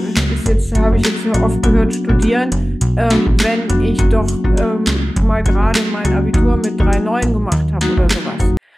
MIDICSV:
0, 0, Header, 1, 4, 480
1, 0, Start_track
1, 0, Key_signature, 6, "major"
1, 0, Tempo, 588235
1, 1334, Time_signature, 4, 2, 24, 8
1, 6995, End_track
2, 0, Start_track
2, 0, Title_t, "Marimba"
2, 0, Program_c, 0, 12
2, 612, Note_on_c, 0, 54, 75
2, 614, Note_on_c, 0, 58, 69
2, 616, Note_on_c, 0, 61, 69
2, 617, Note_on_c, 0, 66, 85
2, 741, Note_off_c, 0, 54, 0
2, 742, Note_off_c, 0, 58, 0
2, 742, Note_off_c, 0, 61, 0
2, 743, Note_off_c, 0, 66, 0
2, 1092, Note_on_c, 0, 54, 74
2, 1094, Note_on_c, 0, 58, 70
2, 1096, Note_on_c, 0, 61, 69
2, 1097, Note_on_c, 0, 66, 83
2, 1316, Note_off_c, 0, 54, 0
2, 1317, Note_off_c, 0, 58, 0
2, 1318, Note_off_c, 0, 61, 0
2, 1319, Note_off_c, 0, 66, 0
2, 1332, Note_on_c, 0, 54, 93
2, 1334, Note_on_c, 0, 59, 85
2, 1335, Note_on_c, 0, 62, 83
2, 1337, Note_on_c, 0, 66, 98
2, 1460, Note_off_c, 0, 54, 0
2, 1461, Note_off_c, 0, 59, 0
2, 1462, Note_off_c, 0, 62, 0
2, 1463, Note_off_c, 0, 66, 0
2, 1707, Note_on_c, 0, 54, 79
2, 1708, Note_on_c, 0, 59, 74
2, 1710, Note_on_c, 0, 62, 72
2, 1712, Note_on_c, 0, 66, 83
2, 1808, Note_off_c, 0, 54, 0
2, 1809, Note_off_c, 0, 59, 0
2, 1809, Note_off_c, 0, 62, 0
2, 1810, Note_off_c, 0, 66, 0
2, 2532, Note_on_c, 0, 54, 75
2, 2534, Note_on_c, 0, 59, 71
2, 2535, Note_on_c, 0, 62, 70
2, 2537, Note_on_c, 0, 66, 84
2, 2661, Note_off_c, 0, 54, 0
2, 2662, Note_off_c, 0, 59, 0
2, 2662, Note_off_c, 0, 62, 0
2, 2663, Note_off_c, 0, 66, 0
2, 3012, Note_on_c, 0, 54, 75
2, 3014, Note_on_c, 0, 59, 66
2, 3016, Note_on_c, 0, 62, 70
2, 3017, Note_on_c, 0, 66, 84
2, 3236, Note_off_c, 0, 54, 0
2, 3237, Note_off_c, 0, 59, 0
2, 3238, Note_off_c, 0, 62, 0
2, 3239, Note_off_c, 0, 66, 0
2, 3253, Note_on_c, 0, 54, 94
2, 3254, Note_on_c, 0, 58, 85
2, 3256, Note_on_c, 0, 61, 85
2, 3257, Note_on_c, 0, 66, 105
2, 3381, Note_off_c, 0, 54, 0
2, 3382, Note_off_c, 0, 58, 0
2, 3382, Note_off_c, 0, 61, 0
2, 3383, Note_off_c, 0, 66, 0
2, 3626, Note_on_c, 0, 54, 77
2, 3628, Note_on_c, 0, 58, 75
2, 3630, Note_on_c, 0, 61, 70
2, 3631, Note_on_c, 0, 66, 88
2, 3728, Note_off_c, 0, 54, 0
2, 3729, Note_off_c, 0, 58, 0
2, 3729, Note_off_c, 0, 61, 0
2, 3730, Note_off_c, 0, 66, 0
2, 4452, Note_on_c, 0, 54, 74
2, 4454, Note_on_c, 0, 58, 71
2, 4455, Note_on_c, 0, 61, 72
2, 4457, Note_on_c, 0, 66, 83
2, 4581, Note_off_c, 0, 54, 0
2, 4581, Note_off_c, 0, 58, 0
2, 4582, Note_off_c, 0, 61, 0
2, 4583, Note_off_c, 0, 66, 0
2, 4931, Note_on_c, 0, 54, 74
2, 4933, Note_on_c, 0, 58, 70
2, 4935, Note_on_c, 0, 61, 70
2, 4936, Note_on_c, 0, 66, 83
2, 5156, Note_off_c, 0, 54, 0
2, 5157, Note_off_c, 0, 58, 0
2, 5158, Note_off_c, 0, 61, 0
2, 5159, Note_off_c, 0, 66, 0
2, 5171, Note_on_c, 0, 54, 88
2, 5173, Note_on_c, 0, 58, 88
2, 5175, Note_on_c, 0, 63, 82
2, 5176, Note_on_c, 0, 66, 106
2, 5300, Note_off_c, 0, 54, 0
2, 5301, Note_off_c, 0, 58, 0
2, 5302, Note_off_c, 0, 63, 0
2, 5303, Note_off_c, 0, 66, 0
2, 5546, Note_on_c, 0, 54, 76
2, 5548, Note_on_c, 0, 58, 74
2, 5549, Note_on_c, 0, 63, 71
2, 5551, Note_on_c, 0, 66, 87
2, 5647, Note_off_c, 0, 54, 0
2, 5648, Note_off_c, 0, 58, 0
2, 5649, Note_off_c, 0, 63, 0
2, 5650, Note_off_c, 0, 66, 0
2, 6372, Note_on_c, 0, 54, 73
2, 6374, Note_on_c, 0, 58, 69
2, 6376, Note_on_c, 0, 63, 69
2, 6377, Note_on_c, 0, 66, 84
2, 6501, Note_off_c, 0, 54, 0
2, 6502, Note_off_c, 0, 58, 0
2, 6502, Note_off_c, 0, 63, 0
2, 6503, Note_off_c, 0, 66, 0
2, 6852, Note_on_c, 0, 54, 74
2, 6854, Note_on_c, 0, 58, 67
2, 6856, Note_on_c, 0, 63, 67
2, 6857, Note_on_c, 0, 66, 84
2, 6995, Note_off_c, 0, 54, 0
2, 6995, Note_off_c, 0, 58, 0
2, 6995, Note_off_c, 0, 63, 0
2, 6995, Note_off_c, 0, 66, 0
2, 6995, End_track
3, 0, Start_track
3, 0, Title_t, "Analog synth bass"
3, 0, Program_c, 1, 38
3, 134, Note_on_c, 1, 37, 88
3, 326, Note_off_c, 1, 37, 0
3, 374, Note_on_c, 1, 30, 105
3, 673, Note_off_c, 1, 30, 0
3, 749, Note_on_c, 1, 30, 90
3, 833, Note_off_c, 1, 30, 0
3, 1094, Note_on_c, 1, 34, 92
3, 1286, Note_off_c, 1, 34, 0
3, 1334, Note_on_c, 1, 35, 104
3, 1526, Note_off_c, 1, 35, 0
3, 1708, Note_on_c, 1, 35, 89
3, 1793, Note_off_c, 1, 35, 0
3, 2055, Note_on_c, 1, 30, 93
3, 2246, Note_off_c, 1, 30, 0
3, 2294, Note_on_c, 1, 35, 102
3, 2593, Note_off_c, 1, 35, 0
3, 2666, Note_on_c, 1, 34, 90
3, 2752, Note_off_c, 1, 34, 0
3, 3014, Note_on_c, 1, 29, 87
3, 3206, Note_off_c, 1, 29, 0
3, 3254, Note_on_c, 1, 30, 114
3, 3553, Note_off_c, 1, 30, 0
3, 3628, Note_on_c, 1, 34, 92
3, 3712, Note_off_c, 1, 34, 0
3, 3974, Note_on_c, 1, 37, 94
3, 4166, Note_off_c, 1, 37, 0
3, 4213, Note_on_c, 1, 30, 111
3, 4513, Note_off_c, 1, 30, 0
3, 4589, Note_on_c, 1, 30, 95
3, 4673, Note_off_c, 1, 30, 0
3, 4934, Note_on_c, 1, 37, 93
3, 5126, Note_off_c, 1, 37, 0
3, 5174, Note_on_c, 1, 39, 110
3, 5366, Note_off_c, 1, 39, 0
3, 5548, Note_on_c, 1, 39, 83
3, 5633, Note_off_c, 1, 39, 0
3, 5894, Note_on_c, 1, 34, 86
3, 6086, Note_off_c, 1, 34, 0
3, 6134, Note_on_c, 1, 39, 104
3, 6433, Note_off_c, 1, 39, 0
3, 6506, Note_on_c, 1, 37, 90
3, 6592, Note_off_c, 1, 37, 0
3, 6852, Note_on_c, 1, 29, 88
3, 6995, Note_off_c, 1, 29, 0
3, 6995, End_track
4, 0, Start_track
4, 0, Title_t, "Drums"
4, 135, Note_on_c, 9, 42, 56
4, 136, Note_on_c, 9, 38, 114
4, 139, Note_on_c, 9, 39, 84
4, 216, Note_off_c, 9, 42, 0
4, 217, Note_off_c, 9, 38, 0
4, 220, Note_off_c, 9, 39, 0
4, 374, Note_on_c, 9, 36, 86
4, 375, Note_on_c, 9, 42, 70
4, 455, Note_off_c, 9, 36, 0
4, 456, Note_off_c, 9, 42, 0
4, 612, Note_on_c, 9, 42, 49
4, 615, Note_on_c, 9, 36, 99
4, 694, Note_off_c, 9, 42, 0
4, 696, Note_off_c, 9, 36, 0
4, 854, Note_on_c, 9, 37, 104
4, 854, Note_on_c, 9, 38, 125
4, 855, Note_on_c, 9, 42, 76
4, 856, Note_on_c, 9, 39, 99
4, 935, Note_off_c, 9, 37, 0
4, 935, Note_off_c, 9, 38, 0
4, 937, Note_off_c, 9, 42, 0
4, 938, Note_off_c, 9, 39, 0
4, 1095, Note_on_c, 9, 42, 55
4, 1177, Note_off_c, 9, 42, 0
4, 1334, Note_on_c, 9, 36, 116
4, 1334, Note_on_c, 9, 42, 73
4, 1416, Note_off_c, 9, 36, 0
4, 1416, Note_off_c, 9, 42, 0
4, 1576, Note_on_c, 9, 42, 55
4, 1658, Note_off_c, 9, 42, 0
4, 1708, Note_on_c, 9, 36, 93
4, 1790, Note_off_c, 9, 36, 0
4, 1813, Note_on_c, 9, 42, 73
4, 1816, Note_on_c, 9, 37, 67
4, 1895, Note_off_c, 9, 42, 0
4, 1897, Note_off_c, 9, 37, 0
4, 2055, Note_on_c, 9, 42, 57
4, 2136, Note_off_c, 9, 42, 0
4, 2294, Note_on_c, 9, 42, 75
4, 2376, Note_off_c, 9, 42, 0
4, 2532, Note_on_c, 9, 42, 49
4, 2536, Note_on_c, 9, 38, 65
4, 2614, Note_off_c, 9, 42, 0
4, 2617, Note_off_c, 9, 38, 0
4, 2666, Note_on_c, 9, 36, 104
4, 2748, Note_off_c, 9, 36, 0
4, 2774, Note_on_c, 9, 37, 101
4, 2774, Note_on_c, 9, 38, 119
4, 2775, Note_on_c, 9, 42, 78
4, 2776, Note_on_c, 9, 39, 100
4, 2855, Note_off_c, 9, 37, 0
4, 2855, Note_off_c, 9, 38, 0
4, 2857, Note_off_c, 9, 42, 0
4, 2858, Note_off_c, 9, 39, 0
4, 3015, Note_on_c, 9, 42, 57
4, 3097, Note_off_c, 9, 42, 0
4, 3254, Note_on_c, 9, 36, 119
4, 3254, Note_on_c, 9, 42, 74
4, 3335, Note_off_c, 9, 42, 0
4, 3336, Note_off_c, 9, 36, 0
4, 3495, Note_on_c, 9, 42, 56
4, 3577, Note_off_c, 9, 42, 0
4, 3628, Note_on_c, 9, 36, 94
4, 3709, Note_off_c, 9, 36, 0
4, 3732, Note_on_c, 9, 42, 73
4, 3735, Note_on_c, 9, 37, 68
4, 3814, Note_off_c, 9, 42, 0
4, 3817, Note_off_c, 9, 37, 0
4, 3974, Note_on_c, 9, 42, 60
4, 3975, Note_on_c, 9, 38, 110
4, 3978, Note_on_c, 9, 39, 86
4, 4056, Note_off_c, 9, 42, 0
4, 4057, Note_off_c, 9, 38, 0
4, 4059, Note_off_c, 9, 39, 0
4, 4213, Note_on_c, 9, 36, 89
4, 4214, Note_on_c, 9, 42, 72
4, 4295, Note_off_c, 9, 36, 0
4, 4296, Note_off_c, 9, 42, 0
4, 4452, Note_on_c, 9, 42, 49
4, 4454, Note_on_c, 9, 36, 100
4, 4534, Note_off_c, 9, 42, 0
4, 4536, Note_off_c, 9, 36, 0
4, 4693, Note_on_c, 9, 37, 103
4, 4693, Note_on_c, 9, 38, 122
4, 4695, Note_on_c, 9, 42, 77
4, 4696, Note_on_c, 9, 39, 99
4, 4775, Note_off_c, 9, 37, 0
4, 4775, Note_off_c, 9, 38, 0
4, 4776, Note_off_c, 9, 42, 0
4, 4778, Note_off_c, 9, 39, 0
4, 4935, Note_on_c, 9, 42, 55
4, 5017, Note_off_c, 9, 42, 0
4, 5174, Note_on_c, 9, 36, 121
4, 5174, Note_on_c, 9, 42, 74
4, 5256, Note_off_c, 9, 36, 0
4, 5256, Note_off_c, 9, 42, 0
4, 5416, Note_on_c, 9, 42, 54
4, 5497, Note_off_c, 9, 42, 0
4, 5548, Note_on_c, 9, 36, 95
4, 5629, Note_off_c, 9, 36, 0
4, 5653, Note_on_c, 9, 42, 74
4, 5735, Note_off_c, 9, 42, 0
4, 5895, Note_on_c, 9, 42, 58
4, 5976, Note_off_c, 9, 42, 0
4, 6134, Note_on_c, 9, 42, 72
4, 6216, Note_off_c, 9, 42, 0
4, 6372, Note_on_c, 9, 42, 51
4, 6376, Note_on_c, 9, 38, 67
4, 6454, Note_off_c, 9, 42, 0
4, 6458, Note_off_c, 9, 38, 0
4, 6506, Note_on_c, 9, 36, 102
4, 6588, Note_off_c, 9, 36, 0
4, 6614, Note_on_c, 9, 37, 100
4, 6614, Note_on_c, 9, 38, 126
4, 6615, Note_on_c, 9, 42, 74
4, 6617, Note_on_c, 9, 39, 100
4, 6695, Note_off_c, 9, 37, 0
4, 6695, Note_off_c, 9, 38, 0
4, 6697, Note_off_c, 9, 42, 0
4, 6698, Note_off_c, 9, 39, 0
4, 6852, Note_on_c, 9, 36, 86
4, 6855, Note_on_c, 9, 42, 53
4, 6934, Note_off_c, 9, 36, 0
4, 6937, Note_off_c, 9, 42, 0
4, 6995, End_track
0, 0, End_of_file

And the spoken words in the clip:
ist jetzt, habe ich jetzt oft gehört, studieren ähm, wenn ich doch ähm, mal gerade mein Abitur mit 3,9 gemacht habe oder sowas.